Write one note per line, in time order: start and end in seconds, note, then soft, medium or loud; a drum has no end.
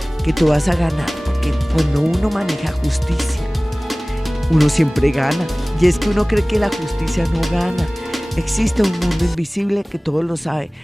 0.00 0.18 E1 loud
0.00 0.28 A3 loud
0.00 0.29 D4 medium
0.00 0.29 F#4 medium
0.00 0.30 G4 loud
0.00 0.69 A4 medium
0.00 0.39 A4 loud
0.00 0.69 F#5 medium
0.00 closed hi-hat medium
0.12 closed hi-hat soft
0.19 0.53 E1 medium
0.19 kick loud
0.19 closed hi-hat medium
0.28 0.70 A3 medium
0.28 0.70 D4 medium
0.28 0.71 F#4 medium
0.28 0.71 G4 medium
0.28 snare soft
0.28 high conga medium
0.37 0.74 B4 loud
0.37 snare loud
0.37 closed hi-hat loud
0.37 closed hi-hat medium
0.46 snare soft
0.55 0.71 G1 loud
0.55 closed hi-hat medium
0.72 0.81 C2 loud
0.72 0.97 A#3 medium
0.72 0.97 D4 medium
0.72 0.97 D#4 medium
0.72 0.98 F4 loud
0.72 3.35 A#4 medium
0.72 0.92 C5 loud
0.72 3.35 F5 loud
0.72 kick loud
0.72 closed hi-hat medium
0.82 closed hi-hat soft
0.90 2.31 D5 loud
0.90 kick medium
0.90 closed hi-hat medium
0.90 open hi-hat medium
0.98 1.67 A#3 medium
0.98 1.68 D4 medium
0.98 1.69 D#4 medium
0.98 1.69 F4 loud
0.98 closed hi-hat soft
1.08 snare loud
1.08 closed hi-hat medium
1.08 closed hi-hat loud
1.17 snare medium
1.17 closed hi-hat soft
1.25 1.95 C2 loud
1.25 closed hi-hat medium
1.35 closed hi-hat soft
1.43 snare medium
1.43 closed hi-hat medium
1.43 high conga medium
1.53 snare soft
1.61 kick loud
1.61 closed hi-hat medium
1.69 2.11 A#3 medium
1.69 2.12 D4 medium
1.69 2.12 D#4 medium
1.69 2.12 G4 medium
1.69 snare medium
1.69 snare soft
1.78 snare loud
1.78 closed hi-hat loud
1.78 closed hi-hat medium
1.88 snare soft
1.96 closed hi-hat medium
2.06 high conga loud
2.13 2.22 C2 loud
2.13 2.38 A#3 medium
2.13 2.38 D4 medium
2.13 2.38 D#4 medium
2.13 2.39 F4 loud
2.13 kick loud
2.13 closed hi-hat medium
2.13 high conga medium
2.31 closed hi-hat medium
2.39 3.09 A#3 medium
2.39 3.09 D4 medium
2.39 3.10 D#4 medium
2.39 3.10 F4 loud
2.39 closed hi-hat soft
2.48 snare loud
2.48 closed hi-hat medium
2.58 snare soft
2.58 closed hi-hat soft
2.66 3.01 C2 loud
2.66 kick medium
2.66 closed hi-hat medium
2.66 open hi-hat medium
2.76 closed hi-hat soft
2.84 closed hi-hat medium
2.94 closed hi-hat soft
3.02 3.36 C2 medium
3.02 3.38 A#4 loud
3.02 kick loud
3.02 closed hi-hat medium
3.11 snare soft
3.11 high conga medium
3.19 snare loud
3.19 closed hi-hat medium
3.29 snare soft
3.29 snare medium
3.29 snare soft
3.37 3.53 F#1 loud
3.37 3.52 A3 medium
3.37 6.34 A3 medium
3.37 3.53 B3 medium
3.37 3.53 E4 medium
3.37 3.56 G#4 loud
3.37 3.53 A4 medium
3.37 6.34 B4 medium
3.37 6.34 E5 medium
3.37 6.34 G#5 medium
3.37 closed hi-hat medium
3.54 3.63 F#1 loud
3.54 3.79 A3 medium
3.54 3.79 B3 medium
3.54 3.80 E4 medium
3.54 3.80 G#4 loud
3.54 4.26 A4 loud
3.54 kick loud
3.54 closed hi-hat medium
3.64 closed hi-hat soft
3.72 kick medium
3.72 closed hi-hat medium
3.72 open hi-hat medium
3.81 4.50 A3 medium
3.81 4.50 B3 medium
3.81 4.51 E4 medium
3.81 4.51 G#5 loud
3.81 closed hi-hat soft
3.90 snare loud
3.90 closed hi-hat medium
4.00 snare soft
4.00 closed hi-hat soft
4.08 4.77 F#1 loud
4.08 closed hi-hat medium
4.17 closed hi-hat soft
4.25 4.62 B4 loud
4.25 snare medium
4.25 closed hi-hat medium
4.25 high conga medium
4.35 snare soft
4.43 kick loud
4.43 closed hi-hat medium
4.51 4.93 A3 medium
4.51 4.94 B3 medium
4.51 4.94 E4 medium
4.51 4.95 A4 medium
4.51 snare soft
4.60 4.97 A4 loud
4.60 snare loud
4.60 closed hi-hat medium
4.70 snare medium
4.78 closed hi-hat medium
4.88 high conga loud
4.95 5.04 F#1 loud
4.95 5.20 A3 medium
4.95 5.21 B3 medium
4.95 5.21 E4 medium
4.95 5.12 G#4 loud
4.95 5.21 G#4 loud
4.95 kick loud
4.95 closed hi-hat loud
4.95 closed hi-hat medium
4.95 high conga medium
5.13 5.68 B4 loud
5.13 closed hi-hat medium
5.22 5.91 A3 medium
5.22 5.92 B3 medium
5.22 5.92 E4 medium
5.22 5.92 G#4 loud
5.22 closed hi-hat soft
5.31 snare loud
5.31 closed hi-hat medium
5.41 snare soft
5.41 closed hi-hat soft
5.49 5.83 F#1 loud
5.49 snare medium
5.49 closed hi-hat medium
5.49 open hi-hat medium
5.54 snare medium
5.54 closed hi-hat medium
5.58 snare medium
5.58 closed hi-hat medium
5.58 closed hi-hat soft
5.62 snare medium
5.62 closed hi-hat medium
5.66 5.85 A4 loud
5.66 closed hi-hat loud
5.66 closed hi-hat medium
5.76 closed hi-hat soft
5.84 6.18 F#1 medium
5.84 6.38 G#4 loud
5.84 kick loud
5.84 closed hi-hat medium
5.92 6.34 A3 medium
5.92 6.35 B3 medium
5.92 6.35 E4 medium
5.92 6.36 G#4 medium
5.92 snare soft
5.92 high conga medium
6.02 snare loud
6.02 closed hi-hat medium
6.11 snare soft
6.19 6.36 A1 loud
6.19 closed hi-hat medium
6.36 6.46 G1 loud
6.36 6.61 A#3 medium
6.36 9.17 A#3 medium
6.36 6.62 C4 medium
6.36 6.62 F4 medium
6.36 6.62 A4 loud
6.36 8.66 A#4 loud
6.36 9.17 C5 medium
6.36 9.17 F5 medium
6.36 9.17 A5 loud
6.36 kick loud
6.36 closed hi-hat loud
6.36 closed hi-hat medium
6.46 closed hi-hat soft
6.55 kick medium
6.55 closed hi-hat medium
6.55 open hi-hat medium
6.63 7.32 A#3 loud
6.63 7.33 C4 medium
6.63 7.33 F4 medium
6.63 7.34 A5 loud
6.63 closed hi-hat soft
6.72 snare loud
6.72 closed hi-hat medium
6.82 snare soft
6.82 closed hi-hat soft
6.90 7.59 G1 loud
6.90 closed hi-hat medium
6.99 closed hi-hat soft
7.08 snare medium
7.08 closed hi-hat loud
7.08 closed hi-hat medium
7.08 high conga medium
7.17 snare soft
7.25 kick loud
7.25 closed hi-hat medium
7.34 7.76 A#3 medium
7.34 7.76 C4 medium
7.34 7.77 F4 medium
7.34 7.77 A#4 medium
7.34 snare medium
7.34 snare soft
7.43 snare loud
7.43 closed hi-hat loud
7.43 closed hi-hat medium
7.53 snare soft
7.61 closed hi-hat medium
7.70 high conga medium
7.78 7.87 G1 loud
7.78 8.02 A#3 medium
7.78 8.03 C4 medium
7.78 8.03 F4 medium
7.78 8.04 A4 loud
7.78 kick loud
7.78 closed hi-hat loud
7.78 high conga medium
7.88 closed hi-hat soft
7.96 closed hi-hat medium
8.04 8.73 A#3 loud
8.04 8.74 C4 medium
8.04 8.74 F4 medium
8.04 8.75 A5 loud
8.04 closed hi-hat soft
8.14 snare loud
8.14 closed hi-hat loud
8.14 closed hi-hat medium
8.23 snare soft
8.23 closed hi-hat soft
8.31 8.65 G1 loud
8.31 kick medium
8.31 closed hi-hat medium
8.31 open hi-hat medium
8.41 closed hi-hat soft
8.49 closed hi-hat loud
8.49 closed hi-hat medium
8.58 snare soft
8.58 closed hi-hat soft
8.66 8.86 A#4 medium
8.66 kick loud
8.66 snare medium
8.66 closed hi-hat medium
8.76 snare loud
8.76 snare soft
8.76 closed hi-hat medium
8.76 high conga medium
8.84 9.02 A4 medium
8.84 snare loud
8.84 closed hi-hat loud
8.84 closed hi-hat medium
8.94 snare soft
9.01 9.18 G1 medium
9.01 9.17 A#3 medium
9.01 9.17 C4 medium
9.01 9.18 F4 medium
9.01 9.19 A#4 medium
9.01 9.18 A#4 medium
9.01 snare medium
9.01 closed hi-hat medium
9.11 snare loud
9.19 9.28 E1 loud
9.19 9.35 A3 medium
9.19 9.35 D4 medium
9.19 9.35 F#4 medium
9.19 9.35 G4 loud
9.19 9.35 B4 loud
9.19 9.35 D5 medium
9.19 9.35 F#5 medium
9.19 9.35 A5 loud
9.19 kick loud
9.19 closed hi-hat loud
9.19 closed hi-hat medium
9.19 crash loud
9.29 closed hi-hat soft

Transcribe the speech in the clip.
que tú vas a ganar, porque cuando uno maneja justicia, uno siempre gana. Y es que uno cree que la justicia no gana. Existe un mundo invisible que todos lo sabe.